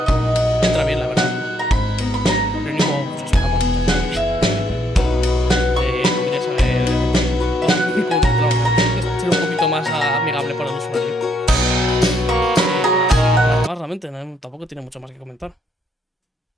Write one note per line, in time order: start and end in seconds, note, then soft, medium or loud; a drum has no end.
0.06 0.98 A#1 medium
0.06 1.16 A#2 medium
0.06 1.71 F#3 medium
0.06 0.35 D#4 medium
0.06 0.88 F#4 medium
0.06 1.19 D#5 medium
0.06 kick medium
0.06 ride medium
0.11 0.63 A#4 medium
0.36 1.68 D#4 medium
0.36 ride medium
0.63 0.75 G#4 medium
0.63 snare medium
0.63 ride medium
0.75 1.70 A#4 soft
0.90 1.68 F#4 medium
1.16 1.43 B2 medium
1.16 1.59 F#5 medium
1.16 snare medium
1.16 ride medium
1.43 1.70 A#2 medium
1.59 1.71 A#5 medium
1.71 2.61 G#1 loud
1.71 3.34 G#2 medium
1.71 2.13 B5 medium
1.71 kick loud
1.71 ride medium
1.98 3.60 B3 medium
1.98 ride medium
2.14 2.27 B5 medium
2.26 3.88 B4 medium
2.26 2.81 A#5 medium
2.26 snare medium
2.26 ride medium
2.53 3.34 D#4 medium
2.78 3.05 C#3 medium
2.78 snare medium
2.78 ride soft
2.82 3.35 B5 medium
3.05 3.32 D#3 medium
3.32 4.01 E1 medium
3.32 4.93 E3 medium
3.32 3.89 G#5 medium
3.32 kick loud
3.32 ride medium
3.60 4.96 B3 medium
3.60 ride medium
3.88 4.40 G#4 medium
3.88 4.14 F#5 medium
3.88 snare medium
3.88 ride medium
4.14 4.39 F#1 medium
4.14 4.67 E4 medium
4.14 4.67 E5 medium
4.41 4.66 G#1 medium
4.41 4.96 G#4 medium
4.41 snare medium
4.41 ride medium
4.69 4.94 A#1 medium
4.69 4.93 E4 medium
4.95 5.86 B1 medium
4.95 6.56 B2 medium
4.95 5.51 B2 medium
4.95 5.51 D#3 medium
4.95 8.46 F#3 medium
4.95 5.49 F#3 medium
4.95 5.49 B3 medium
4.95 5.22 D#4 medium
4.95 5.76 F#4 medium
4.95 5.51 F#4 medium
4.95 5.52 B4 medium
4.95 5.50 B4 medium
4.95 kick loud
4.95 ride medium
5.23 6.56 D#4 medium
5.23 ride medium
5.50 6.04 F#3 medium
5.50 6.05 B3 medium
5.50 6.06 F#4 medium
5.50 6.03 B4 medium
5.50 6.06 B4 medium
5.50 5.76 F#5 medium
5.50 snare medium
5.50 ride medium
5.76 6.31 F#4 medium
5.76 6.04 C#6 medium
6.04 6.32 F#3 medium
6.04 6.33 B3 medium
6.04 6.32 F#4 medium
6.04 6.56 B4 medium
6.04 6.31 B4 medium
6.04 6.55 B5 medium
6.04 snare medium
6.04 ride medium
6.31 6.59 F#3 soft
6.31 6.59 B3 soft
6.31 7.40 F#4 medium
6.31 6.60 F#4 soft
6.31 6.60 B4 soft
6.58 7.49 B1 loud
6.58 8.19 B2 medium
6.58 7.14 B2 medium
6.58 7.14 D#3 medium
6.58 7.13 F#3 medium
6.58 7.13 B3 medium
6.58 7.15 F#4 medium
6.58 7.15 B4 medium
6.58 7.09 B5 medium
6.58 kick medium
6.58 ride soft
6.86 8.19 D#4 medium
6.86 ride medium
7.13 7.41 F#3 medium
7.13 7.41 B3 medium
7.13 7.40 F#4 medium
7.13 7.66 B4 medium
7.13 7.39 B4 medium
7.13 snare medium
7.13 ride medium
7.40 7.66 F#3 soft
7.40 7.67 B3 soft
7.40 7.94 F#4 medium
7.40 7.68 F#4 soft
7.40 7.68 B4 medium
7.62 7.69 E5 medium
7.67 8.21 F#3 medium
7.67 8.23 B3 medium
7.67 8.23 F#4 medium
7.67 8.19 B4 medium
7.67 8.23 B4 medium
7.67 8.11 F#5 medium
7.67 snare medium
7.67 ride medium
7.95 9.04 F#4 medium
8.11 8.24 G#5 medium
8.22 9.13 A#1 loud
8.22 9.82 A#2 medium
8.22 8.75 A#3 medium
8.22 8.76 C#4 medium
8.22 8.78 F#4 medium
8.22 8.78 A#4 medium
8.22 8.64 A#5 loud
8.22 kick medium
8.22 ride medium
8.50 9.82 C#4 medium
8.50 ride medium
8.65 9.31 A#5 medium
8.76 9.04 A#3 medium
8.76 9.04 C#4 medium
8.76 9.03 F#4 medium
8.76 9.31 A#4 medium
8.76 9.02 A#4 medium
8.76 snare medium
8.76 ride medium
9.04 9.30 C#4 soft
9.04 9.31 F#4 soft
9.04 9.59 F#4 medium
9.04 9.31 A#4 medium
9.30 9.84 A#3 medium
9.30 9.85 C#4 medium
9.30 9.86 F#4 medium
9.30 9.83 A#4 medium
9.30 9.86 A#4 medium
9.30 9.58 F#5 medium
9.30 snare medium
9.30 ride medium
9.59 10.67 F#4 medium
9.59 9.84 G#5 medium
9.85 11.45 A#2 medium
9.85 10.37 A#3 medium
9.85 10.38 C#4 medium
9.85 10.39 F#4 medium
9.85 10.40 A#4 medium
9.85 9.92 A#5 medium
9.95 10.01 B5 medium
10.01 10.91 A#5 medium
10.14 11.46 C#4 medium
10.38 10.66 A#3 medium
10.38 10.67 C#4 medium
10.38 10.67 F#4 medium
10.38 10.93 A#4 medium
10.38 10.66 A#4 medium
10.67 10.94 C#4 soft
10.67 11.21 F#4 medium
10.67 10.95 F#4 soft
10.67 10.94 A#4 medium
10.94 11.21 A#3 medium
10.94 11.22 C#4 medium
10.94 11.21 F#4 medium
10.94 11.45 A#4 medium
10.94 11.20 A#4 medium
11.21 11.49 C#4 soft
11.21 11.46 F#4 medium
11.21 11.48 F#4 medium
11.21 11.48 A#4 medium
11.48 12.38 B1 loud
11.48 12.02 B2 loud
11.48 12.03 D#3 medium
11.48 12.01 F#3 loud
11.48 12.02 B3 loud
11.48 12.02 D#4 loud
11.48 12.03 F#4 loud
11.48 12.03 B4 loud
11.48 kick loud
11.48 crash loud
11.48 tambourine loud
11.88 tambourine soft
12.01 12.54 F#3 medium
12.01 12.55 B3 medium
12.01 12.56 F#4 medium
12.01 12.56 B4 medium
12.01 snare medium
12.01 ride medium
12.01 tambourine loud
12.29 12.55 A#3 medium
12.29 12.55 C#6 loud
12.42 tambourine soft
12.55 13.09 F#3 medium
12.55 12.83 F#3 loud
12.55 13.09 B3 medium
12.55 13.09 F#4 medium
12.55 12.83 A#4 medium
12.55 13.10 B4 medium
12.55 12.83 B5 loud
12.55 snare medium
12.55 ride medium
12.55 tambourine loud
12.84 13.11 F#3 medium
12.84 13.11 G#4 medium
12.84 13.10 A#5 loud
13.09 13.68 A#1 loud
13.09 13.64 A#2 medium
13.09 13.64 D#3 medium
13.09 13.37 D#3 medium
13.09 13.64 A#3 medium
13.09 13.64 D#4 loud
13.09 13.65 D#4 medium
13.09 13.64 F#4 medium
13.09 13.66 A#4 loud
13.09 13.36 G#5 loud
13.09 kick loud
13.09 ride medium
13.09 tambourine medium
13.37 13.64 D#3 medium
13.37 13.65 F#5 medium
13.52 tambourine soft
13.64 13.68 A#3 medium
13.64 13.68 F#4 medium
13.64 tambourine medium